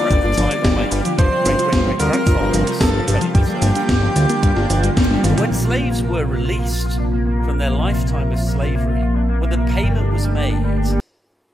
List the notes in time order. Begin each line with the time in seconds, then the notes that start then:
Already playing: D3 G3 A#3 F4 D5 D6
0.10 G1 G3 D4, kick, closed hi-hat, cabasa
0.24 G1 D4 F4
0.37 G1 F3 D4, open hi-hat, cabasa
0.51 G3 A#3, closed hi-hat, cabasa
0.64 G1 G3 A#3, kick, snare, closed hi-hat, cabasa
0.78 G3 D4
0.92 G1 G3 F4, open hi-hat, cabasa
1.05 F3 G4, closed hi-hat, cabasa
1.18 G1 C3 F3 C5 C6, kick, closed hi-hat, cabasa
1.32 G3 C4
1.45 G1 C4, open hi-hat, cabasa
1.59 F3 F4, closed hi-hat, cabasa
1.73 G1 F4 G4, kick, snare, closed hi-hat, cabasa
1.86 F3 C4
1.99 D2 F3 G3 A#4 A#5, open hi-hat, cabasa
2.13 C4, closed hi-hat, cabasa
2.27 G1 F3 F4, kick, closed hi-hat, cabasa
2.40 G1 C4 G4
2.54 G1 F3 C4, open hi-hat, cabasa
2.67 G3 A3, closed hi-hat, cabasa
2.80 G1 F3 C4 A4 A5, kick, snare, closed hi-hat, cabasa
2.94 F3 F4
3.08 G1 F3 G4, open hi-hat, cabasa
3.21 F3 F4, closed hi-hat, cabasa
3.35 G1 D3 F3 G3 A#3 F4 G4 G5, kick, closed hi-hat, cabasa
3.48 G3 D4
3.62 G1 A#3 D4, open hi-hat, cabasa
3.75 G3 D4, closed hi-hat, cabasa
3.89 G1 F4 G4, kick, snare, closed hi-hat, cabasa
4.02 F3 D4
4.16 D2 G3, open hi-hat, cabasa
4.29 A#3 D4, closed hi-hat, cabasa
4.43 G2 G3 D4, kick, closed hi-hat, cabasa
4.56 G1 D4 F4, snare
4.70 G1 F3 D4, open hi-hat, cabasa
4.83 G3 A#3, closed hi-hat, cabasa
4.97 G1 G3 A#3, kick, snare, closed hi-hat, cabasa
5.10 G3 D4, high tom
5.24 G1 G3 F4, open hi-hat, mid tom, cabasa
5.37 F3 G4, closed hi-hat, mid tom, cabasa
5.51 A#1 C3 F3 A#3 F4
5.65 F4
5.78 F4
5.92 A#3
6.05 A#4
6.19 F4
6.32 A#3
6.45 F4
6.59 A#3
6.73 F4
6.86 F4
7.00 D4
7.13 A#3
7.27 A#3
7.40 A#3
7.54 A#4
7.67 A#3 E5
7.81 F4
7.94 F4
8.08 A#3
8.21 A#4
8.35 F4
8.48 A#3
8.62 F4
8.75 A#3
8.89 F4
9.03 F4
9.16 D4
9.29 A#3
9.43 A#3
9.57 A#3
9.70 A#4
9.84 G1 D3 G3 A3 G4
9.97 D4
10.11 D4
10.24 G3
10.38 G4
10.51 D4
10.65 G3
10.78 D4
10.92 G3